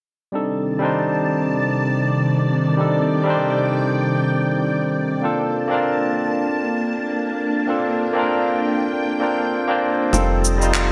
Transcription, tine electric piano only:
0.32 0.76 G3 medium
0.32 0.77 C4 medium
0.32 0.77 D4 medium
0.32 0.78 D#4 medium
0.32 0.78 A4 medium
0.79 2.74 G3 medium
0.79 2.75 C4 medium
0.79 2.76 D4 medium
0.83 2.76 D#4 medium
0.83 2.77 C5 medium
2.77 3.22 G3 medium
2.77 3.22 C4 medium
2.77 3.22 D4 medium
2.77 3.23 D#4 medium
2.77 3.23 A4 medium
3.23 5.19 G3 medium
3.23 5.20 C4 medium
3.23 5.21 D4 medium
3.28 5.21 D#4 medium
3.28 5.22 C5 medium
5.22 5.66 A#3 medium
5.22 5.67 C4 medium
5.22 5.67 D4 medium
5.22 5.67 F4 medium
5.22 5.68 A4 medium
5.68 7.63 A#3 medium
5.68 7.64 C4 medium
5.68 7.65 D4 medium
5.72 7.66 F4 medium
5.72 7.66 A#4 medium
7.67 8.11 A#3 medium
7.67 8.12 C4 medium
7.67 8.12 D4 medium
7.67 8.12 F4 medium
7.67 8.13 A4 medium
8.13 9.17 A#3 medium
8.13 9.18 C4 medium
8.13 9.19 D4 medium
8.18 9.20 F4 medium
8.18 9.20 A#4 medium
9.20 9.64 A#3 medium
9.20 9.65 C4 medium
9.20 9.65 D4 medium
9.20 9.65 F4 medium
9.20 9.66 A#4 medium
9.68 10.09 A#3 medium
9.68 10.10 C4 medium
9.68 10.10 D4 medium
9.68 10.11 F4 medium
9.68 10.11 C5 medium
10.11 10.56 G3 medium
10.11 10.56 C4 medium
10.11 10.57 D#4 medium
10.11 10.57 F4 medium
10.11 10.58 A4 medium
10.58 10.92 G3 medium
10.58 10.92 C4 medium
10.58 10.92 D#4 medium
10.63 10.92 F4 medium
10.63 10.92 C5 medium

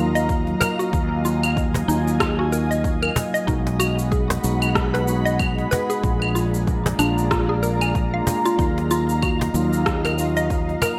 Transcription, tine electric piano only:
0.00 0.91 F#3 medium
0.00 0.92 A#3 medium
0.00 0.94 D#4 medium
0.00 1.91 F4 medium
0.91 1.84 F#3 medium
0.91 1.85 A#3 medium
0.91 1.86 D#4 medium
0.95 1.86 F5 medium
1.87 3.44 F#3 medium
1.87 3.45 A#3 medium
1.87 3.46 D#4 medium
1.91 3.46 F4 medium
3.45 4.39 G#3 medium
3.45 4.40 B3 medium
3.45 4.41 D#4 medium
3.45 4.41 F#4 loud
4.43 5.04 G#3 medium
4.43 5.04 B3 medium
4.43 5.05 D#4 medium
4.43 5.05 F#4 medium
5.05 5.99 G#3 medium
5.05 5.99 B3 medium
5.05 6.00 D#4 medium
5.09 6.01 F#4 medium
6.02 6.95 G#3 medium
6.02 6.96 A#3 medium
6.02 6.96 D4 medium
6.02 6.97 F4 medium
6.97 8.09 G#3 medium
6.97 8.09 A#3 medium
6.97 8.10 D4 medium
7.01 8.11 F4 medium
8.13 8.55 G#3 medium
8.13 8.56 A#3 medium
8.13 8.56 D4 medium
8.13 8.56 F4 medium
8.57 9.51 F#3 medium
8.57 9.51 A#3 medium
8.57 9.52 D#4 medium
8.57 9.53 F4 loud
9.54 10.15 F#3 medium
9.54 10.15 A#3 medium
9.54 10.15 D#4 medium
9.54 10.16 F4 loud
10.16 10.99 F#3 medium
10.16 10.99 A#3 medium
10.16 10.99 D#4 medium
10.16 10.99 F4 medium

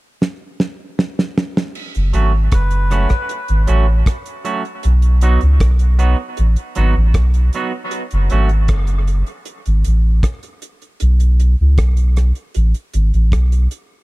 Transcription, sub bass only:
1.96 2.13 F#1 medium
2.14 2.49 G#1 medium
2.53 3.07 F#1 loud
3.49 3.66 G#1 medium
3.69 4.03 A1 medium
4.85 5.38 B1 loud
5.43 5.59 C#2 medium
5.61 6.15 B1 loud
6.39 6.56 A1 medium
6.77 6.95 G#1 medium
6.96 7.13 A1 loud
7.15 7.50 B1 medium
8.13 8.29 F#1 medium
8.32 8.71 G#1 medium
8.69 9.23 F#1 loud
9.67 9.84 G#1 medium
9.86 10.21 A1 medium
11.02 11.55 B1 loud
11.61 11.77 C#2 medium
11.78 12.32 B1 loud
12.56 12.73 A1 medium
12.94 13.12 G#1 medium
13.14 13.31 A1 medium
13.33 13.68 B1 loud

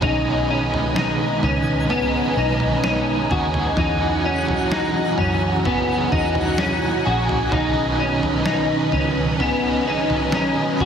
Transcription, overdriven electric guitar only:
0.01 1.88 B2 medium
0.01 1.89 D#3 medium
0.01 1.90 G#3 medium
0.01 1.91 C#4 medium
0.06 1.91 D#4 medium
0.06 1.92 G#4 medium
1.90 3.31 B2 medium
1.90 3.31 D#3 medium
1.90 3.33 G#3 medium
1.90 3.32 C#4 medium
1.90 3.30 D#4 medium
1.90 3.29 G#4 medium
3.30 3.78 G#3 soft
3.30 3.79 C#4 soft
3.30 3.78 D#4 soft
3.30 3.77 G#4 medium
3.76 5.63 E3 medium
3.76 5.65 F#3 medium
3.76 5.66 C#4 medium
3.81 5.66 F#4 loud
3.81 5.67 G#4 medium
5.64 7.06 E3 medium
5.64 7.08 F#3 medium
5.64 7.08 C#4 medium
5.64 7.06 F#4 medium
5.64 7.05 G#4 medium
7.05 7.53 C#4 soft
7.05 7.53 F#4 soft
7.05 7.53 G#4 medium
7.51 9.40 B2 medium
7.51 9.38 D#3 loud
7.51 9.40 F#3 medium
7.51 9.40 C#4 medium
7.56 9.42 D#4 medium
7.56 9.43 G#4 medium
9.39 10.85 D#3 medium
9.39 10.85 F#3 medium
9.39 10.85 C#4 medium
9.39 10.85 D#4 medium
9.44 10.85 G#4 medium

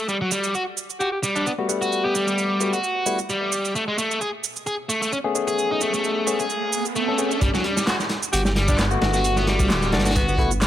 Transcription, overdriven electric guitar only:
0.09 0.17 G3 medium
0.21 0.30 F#3 medium
0.32 0.53 G3 loud
0.55 0.62 F#4 medium
1.01 1.08 F#4 medium
1.24 1.34 G3 medium
1.36 1.45 G3 medium
1.46 1.51 B3 medium
1.81 2.03 F#4 medium
2.05 2.14 B3 medium
2.15 2.26 G3 medium
2.27 2.72 G3 medium
2.73 3.18 F#4 medium
3.30 3.74 G3 medium
3.75 3.83 A3 medium
3.88 3.97 G#3 medium
3.98 4.20 A3 loud
4.21 4.29 G#4 medium
4.67 4.75 G#4 medium
4.89 5.00 A3 medium
5.02 5.11 A3 medium
5.12 5.17 C#4 medium
5.48 5.69 G#4 medium
5.71 5.80 D#4 medium
5.82 5.92 A3 medium
5.94 6.38 A3 medium
6.40 6.84 G#4 medium
6.96 7.40 A3 medium
7.42 7.49 G3 medium
7.54 7.63 F#3 loud
7.64 7.86 G3 loud
7.87 7.95 F#4 medium
8.33 8.41 F#4 medium
8.56 8.67 G3 loud
8.69 8.78 G3 medium
8.79 8.84 B3 medium
9.14 9.36 F#4 medium
9.37 9.46 B3 medium
9.47 9.58 G3 medium
9.60 10.04 G3 medium
10.05 10.50 F#4 medium
10.61 10.67 G3 medium

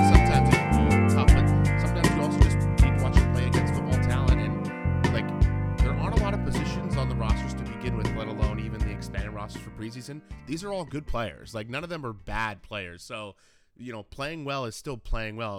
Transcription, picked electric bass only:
0.00 0.11 G2 loud
0.14 0.29 A#1 medium
0.34 0.49 C2 loud
0.53 muted picked electric bass stroke soft
0.71 0.86 D2 medium
0.90 1.20 G2 loud
1.28 1.84 G1 medium
1.84 2.14 A#1 medium
2.41 2.71 G1 medium
2.80 3.09 G1 medium
3.16 3.76 F1 medium
3.91 4.51 G1 medium
4.85 5.15 F1 medium
5.42 5.72 G1 medium
5.80 6.09 A1 medium
6.16 6.77 B1 medium
6.93 7.68 C2 medium
7.86 8.16 A#1 medium
8.42 8.72 C2 medium
8.81 9.11 A#1 medium
9.18 9.78 A#1 medium
10.31 10.76 D2 medium
10.87 11.17 D#2 medium
11.43 11.73 D2 medium
11.82 12.12 C2 medium
12.18 12.79 D2 medium
12.94 13.24 C2 medium

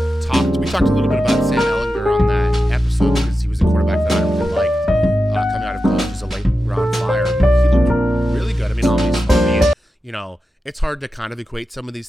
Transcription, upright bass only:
0.00 0.76 D#2 medium
0.80 2.17 G#1 medium
2.19 3.58 A#1 medium
3.61 4.84 D#2 medium
4.88 5.03 A1 medium
5.03 6.41 G#1 medium
6.45 7.36 A#1 medium
7.40 7.84 B1 medium
7.87 9.25 A#1 medium
9.29 9.73 D#2 medium

